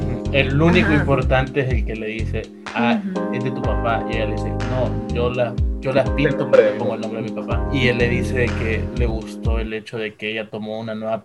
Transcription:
Already playing: G#3 D#4 F4 G4 C5
0.02 closed hi-hat
0.25 F1, closed hi-hat
0.50 closed hi-hat
0.74 clap, closed hi-hat
0.99 closed hi-hat
1.22 C2, kick, closed hi-hat
1.47 closed hi-hat
1.71 kick, closed hi-hat
1.95 closed hi-hat
2.19 F1, closed hi-hat
2.44 closed hi-hat
2.67 clap, closed hi-hat
2.92 closed hi-hat
3.15 G#3 C4 D#4 G4 C5, closed hi-hat
3.41 closed hi-hat
3.63 G#1 G#3 C4 D#4 G4 C5, kick, closed hi-hat
3.89 closed hi-hat
4.13 G#1, closed hi-hat
4.38 closed hi-hat
4.61 clap, closed hi-hat
4.86 closed hi-hat
5.09 D#2, closed hi-hat
5.34 closed hi-hat
5.58 kick, closed hi-hat
5.83 closed hi-hat
6.05 G#3 C4 D#4 G4 C5, kick, closed hi-hat
6.31 closed hi-hat
6.55 clap, closed hi-hat
6.80 closed hi-hat
7.03 closed hi-hat
7.28 closed hi-hat
7.50 F1 G#3 D#4 F4 G4 C5, kick, closed hi-hat
7.76 closed hi-hat
8.00 F1, closed hi-hat
8.25 closed hi-hat
8.48 clap, closed hi-hat
8.73 closed hi-hat
8.97 C2, kick, closed hi-hat
9.21 closed hi-hat
9.45 kick, closed hi-hat

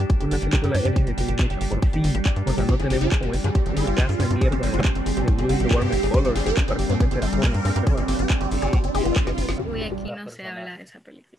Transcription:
Already playing: G3 D4 D5 G5
0.10 kick, closed hi-hat
0.21 G1 G4, closed hi-hat
0.31 G1 G4, open hi-hat
0.42 G1, closed hi-hat
0.53 G4, kick, clap, closed hi-hat
0.64 G2 G4, closed hi-hat
0.74 G2, open hi-hat
0.85 G2 G4, closed hi-hat
0.96 G4, kick, closed hi-hat
1.07 G1, closed hi-hat
1.18 G1 G4, open hi-hat
1.28 G1 G4, closed hi-hat
1.39 kick, clap, closed hi-hat
1.50 G1 G4, closed hi-hat
1.61 G1 G4, open hi-hat
1.72 G1, closed hi-hat
1.82 G4, kick, closed hi-hat
1.93 G1 G4, closed hi-hat
2.04 G1, open hi-hat
2.15 G#1 G4, closed hi-hat
2.26 D5, kick, clap, closed hi-hat
2.36 G2, closed hi-hat
2.47 G1 A#4, open hi-hat
2.58 G1 G4, open hi-hat
2.69 C4 G4, kick, closed hi-hat
2.80 G1 G3 G#4, closed hi-hat
2.90 G1 G3 G4, open hi-hat
3.01 G1 F4, closed hi-hat
3.12 G3 G#4, kick, clap, closed hi-hat
3.23 G1 G3 G4, closed hi-hat
3.33 G1, open hi-hat
3.44 G2 G3 G#4, closed hi-hat
3.55 G3 G4, kick, closed hi-hat
3.66 G1 G3, closed hi-hat
3.77 G1 F4 G#4, open hi-hat
3.87 G1 G4, closed hi-hat
3.93 F5
3.98 kick, clap, closed hi-hat
4.09 G2 G#4, closed hi-hat
4.20 G2 G4, open hi-hat
4.31 G2, closed hi-hat
4.41 G#4 A#4, kick, closed hi-hat
4.52 G1 D4 G4, closed hi-hat
4.63 G1 D4, open hi-hat
4.74 G1 G4 G#4, closed hi-hat
4.84 D4 G4, kick, clap, closed hi-hat
4.95 G1 D4, closed hi-hat
5.06 G1 G#4, open hi-hat
5.17 G1 D4 G4, closed hi-hat
5.28 D4, kick, closed hi-hat
5.38 G1 D4 G#4, closed hi-hat
5.49 G1 G4, open hi-hat
5.60 G#1, closed hi-hat
5.71 G#4, kick, clap, closed hi-hat
5.82 G2 G4, closed hi-hat
5.92 G1, open hi-hat
6.03 G1 G#4, open hi-hat
6.14 G4 C5, kick, closed hi-hat
6.25 G1 D4, closed hi-hat
6.36 G1 D4 G#4, open hi-hat
6.46 G1 G4 A#4, closed hi-hat
6.57 D4, kick, clap, closed hi-hat
6.68 G1 D4 G#4, closed hi-hat
6.79 G1 G4, open hi-hat
6.90 G2 D4, closed hi-hat
7.00 D4 G#4, kick, closed hi-hat
7.11 G1 D4 G4, closed hi-hat
7.22 G1 A#4, open hi-hat
7.33 G1 G#4, closed hi-hat
7.44 G4, kick, clap, closed hi-hat
7.54 G2, closed hi-hat
7.65 G2 G#4, open hi-hat
7.76 G2 G4, closed hi-hat
7.87 A#4, kick, closed hi-hat
7.97 G1 D4 G#4, closed hi-hat
8.08 G1 D4 G4, open hi-hat
8.19 G1 G4, closed hi-hat
8.30 D4 G#4, kick, clap, closed hi-hat
8.41 G1 D4 G4, closed hi-hat
8.51 G1, open hi-hat
8.62 G1 D4 G#4, closed hi-hat
8.73 D4 G4, kick, closed hi-hat
8.84 G1 D4, closed hi-hat
8.95 G1 F4 G#4, open hi-hat
9.05 G1 G5, closed hi-hat
9.16 kick, snare, clap, closed hi-hat
9.27 G1 G#4, snare, closed hi-hat
9.38 G1 F4, open hi-hat
9.49 G1, snare, open hi-hat
9.59 G3 D4 G4, impact
9.81 G#4
9.92 G4

